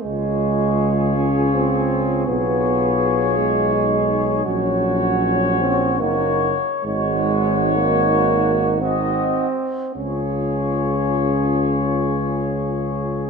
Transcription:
0, 0, Header, 1, 6, 480
1, 0, Start_track
1, 0, Key_signature, -5, "major"
1, 0, Tempo, 750939
1, 28, Time_signature, 3, 2, 24, 8
1, 988, Tempo, 732601
1, 3388, Tempo, 820793
1, 4348, Tempo, 924499
1, 4828, Tempo, 1047120
1, 5308, Tempo, 1136364
1, 7198, End_track
2, 0, Start_track
2, 0, Title_t, "Trumpet section"
2, 0, Program_c, 0, 61
2, 37, Note_on_c, 0, 73, 54
2, 1443, Note_off_c, 0, 73, 0
2, 1470, Note_on_c, 0, 73, 50
2, 2871, Note_off_c, 0, 73, 0
2, 2894, Note_on_c, 0, 73, 54
2, 3834, Note_off_c, 0, 73, 0
2, 3853, Note_on_c, 0, 73, 54
2, 4337, Note_off_c, 0, 73, 0
2, 4350, Note_on_c, 0, 73, 59
2, 5235, Note_off_c, 0, 73, 0
2, 5313, Note_on_c, 0, 75, 52
2, 5583, Note_off_c, 0, 75, 0
2, 5789, Note_on_c, 0, 73, 42
2, 7198, Note_off_c, 0, 73, 0
2, 7198, End_track
3, 0, Start_track
3, 0, Title_t, "Flugelhorn"
3, 0, Program_c, 1, 56
3, 30, Note_on_c, 1, 68, 44
3, 1440, Note_off_c, 1, 68, 0
3, 1451, Note_on_c, 1, 68, 46
3, 2862, Note_off_c, 1, 68, 0
3, 2890, Note_on_c, 1, 66, 47
3, 3832, Note_off_c, 1, 66, 0
3, 3847, Note_on_c, 1, 66, 54
3, 4160, Note_off_c, 1, 66, 0
3, 4339, Note_on_c, 1, 66, 53
3, 5286, Note_off_c, 1, 66, 0
3, 5304, Note_on_c, 1, 66, 49
3, 5579, Note_off_c, 1, 66, 0
3, 5782, Note_on_c, 1, 68, 39
3, 7198, Note_off_c, 1, 68, 0
3, 7198, End_track
4, 0, Start_track
4, 0, Title_t, "Euphonium"
4, 0, Program_c, 2, 58
4, 32, Note_on_c, 2, 65, 45
4, 1440, Note_off_c, 2, 65, 0
4, 1465, Note_on_c, 2, 65, 42
4, 2413, Note_on_c, 2, 63, 42
4, 2422, Note_off_c, 2, 65, 0
4, 2889, Note_on_c, 2, 61, 50
4, 2899, Note_off_c, 2, 63, 0
4, 3851, Note_on_c, 2, 63, 46
4, 3860, Note_off_c, 2, 61, 0
4, 4168, Note_off_c, 2, 63, 0
4, 4347, Note_on_c, 2, 63, 53
4, 5289, Note_off_c, 2, 63, 0
4, 5311, Note_on_c, 2, 63, 45
4, 5582, Note_off_c, 2, 63, 0
4, 5797, Note_on_c, 2, 65, 39
4, 7198, Note_off_c, 2, 65, 0
4, 7198, End_track
5, 0, Start_track
5, 0, Title_t, "Trombone"
5, 0, Program_c, 3, 57
5, 10, Note_on_c, 3, 56, 67
5, 737, Note_off_c, 3, 56, 0
5, 741, Note_on_c, 3, 61, 57
5, 986, Note_on_c, 3, 60, 63
5, 996, Note_off_c, 3, 61, 0
5, 1462, Note_on_c, 3, 59, 63
5, 1472, Note_off_c, 3, 60, 0
5, 2177, Note_off_c, 3, 59, 0
5, 2182, Note_on_c, 3, 56, 59
5, 2895, Note_on_c, 3, 54, 61
5, 2905, Note_off_c, 3, 56, 0
5, 3619, Note_on_c, 3, 60, 72
5, 3628, Note_off_c, 3, 54, 0
5, 3850, Note_on_c, 3, 58, 63
5, 3859, Note_off_c, 3, 60, 0
5, 4168, Note_off_c, 3, 58, 0
5, 4346, Note_on_c, 3, 56, 72
5, 4827, Note_on_c, 3, 58, 70
5, 4834, Note_off_c, 3, 56, 0
5, 5301, Note_off_c, 3, 58, 0
5, 5304, Note_on_c, 3, 60, 66
5, 5779, Note_off_c, 3, 60, 0
5, 5787, Note_on_c, 3, 61, 53
5, 7198, Note_off_c, 3, 61, 0
5, 7198, End_track
6, 0, Start_track
6, 0, Title_t, "Tuba"
6, 0, Program_c, 4, 58
6, 35, Note_on_c, 4, 37, 48
6, 1443, Note_off_c, 4, 37, 0
6, 1470, Note_on_c, 4, 35, 47
6, 2871, Note_off_c, 4, 35, 0
6, 2898, Note_on_c, 4, 34, 51
6, 3855, Note_on_c, 4, 30, 51
6, 3864, Note_off_c, 4, 34, 0
6, 4170, Note_off_c, 4, 30, 0
6, 4345, Note_on_c, 4, 32, 57
6, 5568, Note_off_c, 4, 32, 0
6, 5791, Note_on_c, 4, 37, 45
6, 7198, Note_off_c, 4, 37, 0
6, 7198, End_track
0, 0, End_of_file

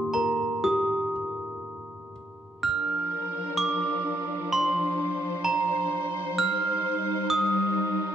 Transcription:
0, 0, Header, 1, 4, 480
1, 0, Start_track
1, 0, Tempo, 995025
1, 1271, Time_signature, 4, 2, 24, 8
1, 1272, Tempo, 930233
1, 4116, End_track
2, 0, Start_track
2, 0, Title_t, "Glockenspiel"
2, 0, Program_c, 0, 9
2, 0, Note_on_c, 0, 84, 79
2, 50, Note_off_c, 0, 84, 0
2, 65, Note_on_c, 0, 82, 64
2, 174, Note_off_c, 0, 82, 0
2, 309, Note_on_c, 0, 87, 62
2, 1020, Note_off_c, 0, 87, 0
2, 1270, Note_on_c, 0, 89, 83
2, 1756, Note_on_c, 0, 86, 80
2, 1772, Note_off_c, 0, 89, 0
2, 2246, Note_on_c, 0, 84, 78
2, 2256, Note_off_c, 0, 86, 0
2, 2721, Note_on_c, 0, 82, 74
2, 2739, Note_off_c, 0, 84, 0
2, 3060, Note_off_c, 0, 82, 0
2, 3206, Note_on_c, 0, 89, 92
2, 3678, Note_on_c, 0, 87, 84
2, 3693, Note_off_c, 0, 89, 0
2, 4116, Note_off_c, 0, 87, 0
2, 4116, End_track
3, 0, Start_track
3, 0, Title_t, "Felt piano"
3, 0, Program_c, 1, 0
3, 0, Control_c, 1, 64, 127
3, 0, Note_on_c, 1, 51, 57
3, 0, Note_on_c, 1, 58, 45
3, 0, Note_on_c, 1, 67, 43
3, 69, Note_on_c, 1, 70, 47
3, 299, Note_off_c, 1, 67, 0
3, 307, Note_on_c, 1, 67, 45
3, 532, Note_off_c, 1, 58, 0
3, 1019, Note_off_c, 1, 70, 0
3, 1250, Note_off_c, 1, 67, 0
3, 1252, Note_off_c, 1, 51, 0
3, 1279, Control_c, 1, 64, 0
3, 4116, End_track
4, 0, Start_track
4, 0, Title_t, "String section"
4, 0, Program_c, 2, 48
4, 1278, Note_on_c, 2, 70, 59
4, 1279, Note_on_c, 2, 62, 53
4, 1280, Note_on_c, 2, 53, 60
4, 2236, Note_off_c, 2, 70, 0
4, 2245, Note_on_c, 2, 72, 67
4, 3186, Note_off_c, 2, 62, 0
4, 3187, Note_off_c, 2, 53, 0
4, 3200, Note_on_c, 2, 63, 59
4, 3201, Note_on_c, 2, 55, 64
4, 4116, Note_off_c, 2, 55, 0
4, 4116, Note_off_c, 2, 63, 0
4, 4116, Note_off_c, 2, 72, 0
4, 4116, End_track
0, 0, End_of_file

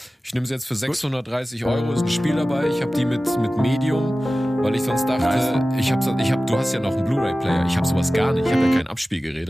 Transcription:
0, 0, Header, 1, 3, 480
1, 0, Start_track
1, 0, Key_signature, -2, "major"
1, 0, Tempo, 649351
1, 1212, Time_signature, 6, 3, 24, 8
1, 6523, End_track
2, 0, Start_track
2, 0, Title_t, "Grand piano"
2, 0, Program_c, 0, 0
2, 1217, Note_on_c, 0, 46, 38
2, 1336, Control_c, 0, 64, 127
2, 1453, Note_on_c, 0, 53, 33
2, 1693, Note_on_c, 0, 62, 30
2, 1938, Note_on_c, 0, 70, 37
2, 2159, Note_off_c, 0, 62, 0
2, 2170, Note_on_c, 0, 62, 33
2, 2384, Note_off_c, 0, 53, 0
2, 2415, Note_on_c, 0, 65, 34
2, 2625, Note_off_c, 0, 46, 0
2, 2634, Note_off_c, 0, 70, 0
2, 2637, Note_off_c, 0, 62, 0
2, 2647, Note_off_c, 0, 65, 0
2, 2652, Note_on_c, 0, 48, 43
2, 2662, Control_c, 0, 64, 0
2, 2807, Control_c, 0, 64, 127
2, 2897, Note_on_c, 0, 56, 30
2, 3144, Note_on_c, 0, 60, 34
2, 3386, Note_on_c, 0, 68, 35
2, 3610, Note_off_c, 0, 60, 0
2, 3621, Note_on_c, 0, 60, 35
2, 3621, Note_on_c, 0, 80, 43
2, 3827, Note_off_c, 0, 56, 0
2, 3841, Note_off_c, 0, 80, 0
2, 3858, Note_on_c, 0, 77, 42
2, 3860, Note_on_c, 0, 63, 36
2, 4064, Note_off_c, 0, 48, 0
2, 4079, Note_off_c, 0, 68, 0
2, 4079, Note_off_c, 0, 77, 0
2, 4083, Note_off_c, 0, 60, 0
2, 4090, Note_off_c, 0, 63, 0
2, 4098, Note_on_c, 0, 48, 43
2, 4104, Control_c, 0, 64, 0
2, 4246, Control_c, 0, 64, 127
2, 4336, Note_on_c, 0, 55, 35
2, 4581, Note_on_c, 0, 64, 35
2, 4823, Note_on_c, 0, 72, 37
2, 5055, Note_off_c, 0, 64, 0
2, 5066, Note_on_c, 0, 64, 38
2, 5267, Note_off_c, 0, 55, 0
2, 5300, Note_on_c, 0, 67, 38
2, 5507, Note_off_c, 0, 48, 0
2, 5518, Note_off_c, 0, 72, 0
2, 5526, Note_off_c, 0, 64, 0
2, 5530, Note_off_c, 0, 67, 0
2, 5534, Note_on_c, 0, 41, 50
2, 5544, Control_c, 0, 64, 0
2, 5661, Control_c, 0, 64, 127
2, 5779, Note_on_c, 0, 48, 34
2, 6015, Note_on_c, 0, 57, 39
2, 6252, Note_on_c, 0, 65, 37
2, 6486, Note_off_c, 0, 57, 0
2, 6497, Note_on_c, 0, 57, 37
2, 6523, Note_off_c, 0, 41, 0
2, 6523, Note_off_c, 0, 48, 0
2, 6523, Note_off_c, 0, 57, 0
2, 6523, Note_off_c, 0, 65, 0
2, 6523, End_track
3, 0, Start_track
3, 0, Title_t, "Cello"
3, 0, Program_c, 1, 42
3, 6263, Note_on_c, 1, 60, 74
3, 6523, Note_off_c, 1, 60, 0
3, 6523, End_track
0, 0, End_of_file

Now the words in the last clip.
Ich nehme sie jetzt für 630 Euro. Ist ein Spiel dabei. Ich habe die mit mit Medium, weil ich sonst dachte, nice. ich habe, ich habe, du hast ja noch einen Blu-ray-Player. Ich habe sowas gar nicht. Ich habe ja kein Abspielgerät.